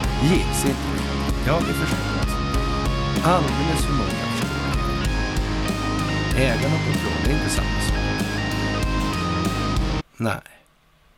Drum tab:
RD |x-x-x-x-x-x-x-x-|x-x-x-x-x-x-x-x-|x-x-x-x-x-x-x-x-|x-x-x-x-x-x-x-x-|
SD |----o-------o---|----o-------o---|----o----o--o---|----o----o--o---|
BD |o-o-----o-----o-|o-o-----o-----o-|o-o-----o-----o-|o-o-----o-----o-|